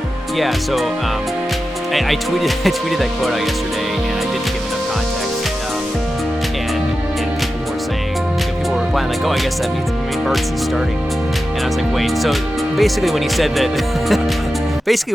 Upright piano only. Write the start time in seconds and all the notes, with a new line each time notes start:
0.04 C4
0.29 D#4
0.54 D#4
0.78 D#5
1.03 C4
1.27 F4
1.51 C4
1.75 F4
2.00 A#3
2.25 C4
2.50 C4
2.74 C5
2.99 A#3
3.23 D#4
3.48 A#3
3.73 D#4
3.97 A#3
4.22 C4
4.46 C4
4.71 C5
4.96 A#3
5.20 G4
5.45 D#5
5.69 D#4
5.95 A#3
6.19 D#4
6.44 A#3
6.68 D#4
6.93 D4
7.17 A#3
7.41 A#3
7.66 D#4
7.90 C4
8.15 F4
8.39 C4
8.64 F4
8.89 D#4
9.13 C4
9.38 C4
9.63 F4
9.87 A#3
10.12 D#4
10.37 A#3
10.61 D#4
10.85 C4
11.10 A#3
11.35 A#3
11.60 D#4
11.84 A#3
12.08 D#4
12.33 A#3
12.57 D#4
12.82 C4
13.07 A#3
13.31 A#3
13.56 D#4
13.81 A#3
14.05 D#4
14.30 A#3
14.54 D4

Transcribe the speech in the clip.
Yeah. So. Um I, I, tweeted I tweeted that quote out yesterday, and I didn't give enough context. Um, and and people were saying, you know, people were replying like, "Oh, I guess that means mean Mertz is starting," and I was like, "Wait." So basically, when he said that, basically